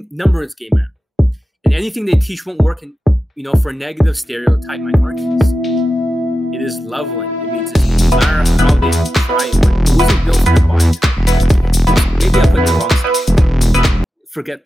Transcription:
0.25 kick
0.49 open hi-hat
0.72 kick
0.96 open hi-hat
1.19 kick
1.42 open hi-hat
1.66 kick
1.89 open hi-hat
2.13 kick
2.36 open hi-hat
2.60 kick
2.83 open hi-hat
3.07 kick
3.30 open hi-hat
3.53 kick
3.77 open hi-hat
4.00 analog synth pad B3 E4 E5, kick, cabasa
4.24 open hi-hat, cabasa
4.37 cabasa
4.47 kick, cabasa
4.71 open hi-hat, cabasa
4.83 cabasa
4.94 kick, cabasa
5.17 open hi-hat, cabasa
5.31 cabasa
5.41 kick, cabasa
5.64 open hi-hat, cabasa
5.77 cabasa
6.82 swell
7.75 wobble bass E1, kick, closed hi-hat, crash, cabasa
7.98 open hi-hat, cabasa
8.12 wobble bass E1, synth stab B3 E4 B4, closed hi-hat, cabasa
8.22 kick, clap, closed hi-hat, cabasa
8.46 open hi-hat, cabasa
8.59 wobble bass E1, synth stab B3 E4 B4, closed hi-hat, cabasa
8.69 kick, closed hi-hat, cabasa
8.82 wobble bass E2, synth stab B3 E4 B4
8.93 open hi-hat, cabasa
9.05 closed hi-hat, cabasa
9.15 kick, clap, cabasa
9.29 synth stab B3 E4 B4
9.39 open hi-hat, cabasa
9.52 wobble bass E1, closed hi-hat, cabasa
9.63 kick, closed hi-hat, cabasa
9.86 open hi-hat, cabasa
9.99 wobble bass E1, synth stab B3 E4 B4, closed hi-hat, cabasa
10.09 kick, clap, closed hi-hat, cabasa
10.33 open hi-hat, cabasa
10.46 wobble bass E2, synth stab B3 E4 B4, closed hi-hat, cabasa
10.56 kick, closed hi-hat, cabasa
10.80 open hi-hat, cabasa
10.93 closed hi-hat, cabasa
11.03 kick, clap, cabasa
11.17 wobble bass E1
11.27 synth stab B3 E4 B4, open hi-hat, cabasa
11.40 wobble bass E1, closed hi-hat, cabasa
11.50 wobble bass E1, kick, closed hi-hat, cabasa
11.73 open hi-hat, cabasa
11.87 wobble bass E1, synth stab B3 E4 B4, closed hi-hat, cabasa
11.97 kick, clap, closed hi-hat, cabasa
12.21 open hi-hat, cabasa
12.34 wobble bass E1, synth stab B3 E4 B4, closed hi-hat, cabasa
12.44 kick, closed hi-hat, cabasa
12.57 wobble bass E2, synth stab B3 E4 B4
12.66 open hi-hat, cabasa
12.80 closed hi-hat, cabasa
12.90 kick, clap, cabasa
13.04 synth stab B3 E4 B4
13.14 open hi-hat, cabasa
13.27 wobble bass E1, closed hi-hat, cabasa
13.37 kick, closed hi-hat, cabasa
13.61 open hi-hat, cabasa
13.74 wobble bass E1, synth stab B3 E4 B4, closed hi-hat, cabasa
13.84 kick, clap, closed hi-hat, cabasa

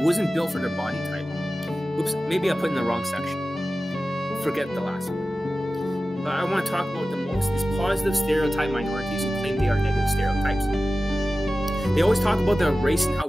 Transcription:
Already playing: felt piano F#2 D3 F#3 A3, violin E5
0.18 felt piano F#3
0.53 felt piano F#2, violin D5
0.92 felt piano D3
1.30 felt piano F#3, violin D5
1.68 felt piano D3, violin A4
2.05 felt piano A3
2.41 felt piano F#3, violin C#5
2.79 felt piano F#2
3.18 felt piano C#3
3.55 felt piano F#3, violin D5
3.93 felt piano C#3, violin C#5
4.30 felt piano A3
4.68 felt piano F#3, violin B4
5.07 felt piano C#2, violin A4
5.44 felt piano C#3
5.81 felt piano F#3
6.17 felt piano C#3, violin C#5
6.56 felt piano A3
6.94 felt piano F#3, violin B4
7.28 violin C#5
7.32 upright bass G1, analog synth pad A#2 D3 G3 D4 G4, felt piano G3, violin A#4
7.70 felt piano D4
8.08 felt piano G3, violin A#4
8.45 felt piano D4
8.83 felt piano G3, violin D5
9.20 felt piano D4
9.58 upright bass G1, felt piano D3, violin G5
9.96 felt piano G3
10.34 felt piano D4
10.71 felt piano G3, violin D5
11.09 felt piano D4
11.47 felt piano G3, violin C#5
11.84 upright bass F#1, analog synth pad A2 F#3 F#4, felt piano F#3, violin B4
12.22 felt piano F#4
12.59 felt piano F#3, violin A4
12.97 felt piano F#4, violin C#5

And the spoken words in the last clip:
wasn't built for their body type. Oops, maybe I put in the wrong section. Forget the last one. But I want to talk about the most is positive stereotype minorities who claim they are negative stereotypes. They always talk about their race and how